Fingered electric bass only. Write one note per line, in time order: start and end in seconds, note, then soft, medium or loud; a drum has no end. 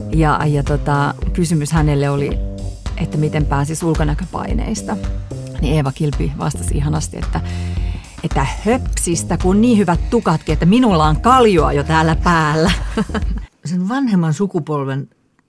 0.00 0.11 G#2 medium
0.40 0.52 C3 medium
0.54 0.65 G#1 medium
0.67 1.05 C3 medium
1.22 1.34 G2 loud
1.63 muted fingered electric bass stroke soft
1.76 1.88 D2 medium
2.18 2.60 G2 medium
2.59 2.70 G1 medium
2.72 muted fingered electric bass stroke soft
2.86 2.98 G1 medium
3.00 3.37 G2 medium
3.40 3.52 G2 loud
3.81 muted fingered electric bass stroke soft
3.95 4.07 D2 medium
4.22 muted fingered electric bass stroke soft
4.36 4.47 G2 medium
4.76 5.14 G2 medium
5.31 5.54 C3 loud
5.58 5.70 F2 loud
6.00 muted fingered electric bass stroke soft
6.13 6.25 C2 medium
6.54 6.96 F2 medium
6.94 7.06 F1 medium
7.09 muted fingered electric bass stroke soft
7.22 7.34 F1 medium
7.36 7.73 F2 loud
7.77 7.89 F2 loud
8.18 muted fingered electric bass stroke soft
8.31 8.43 C2 medium
8.59 muted fingered electric bass stroke soft
8.72 8.84 F2 medium
9.13 9.25 G#2 medium
9.27 9.38 F1 medium
9.40 9.78 A#2 medium
9.95 10.07 D#2 loud
10.36 muted fingered electric bass stroke soft
10.49 10.61 A#1 medium
10.91 11.33 D#2 medium
11.31 11.43 A#1 medium
11.45 muted fingered electric bass stroke soft
11.58 11.70 A#1 medium
11.72 12.10 D#2 loud
12.13 12.25 D#2 loud
12.54 muted fingered electric bass stroke soft
12.67 12.79 A#1 medium
12.95 muted fingered electric bass stroke soft
13.09 13.20 D#2 medium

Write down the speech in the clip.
Ja, ja tota, kysymys hänelle oli, että miten pääsisi ulkonäköpaineista. Niin Eeva Kilpi vastasi ihanasti, että, että höpsistä, kun niin hyvät tukatkin, että minulla on kaljoa jo täällä päällä. sen vanhemman sukupolven